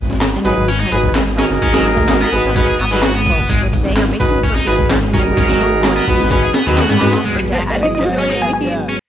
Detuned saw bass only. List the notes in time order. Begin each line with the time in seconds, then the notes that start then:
Already playing: G#1
0.45 G#1
0.57 G#1
0.92 G#1
1.50 F#1
1.62 G#1
2.32 G#1
2.44 G#1
2.79 G#1
3.38 F#1
3.49 G#1
4.20 G#1
4.32 G#1
4.67 G#1
5.25 F#1
5.37 G#1
6.08 G#1
6.20 G#1
6.67 D#2
6.90 G#2
7.02 G#2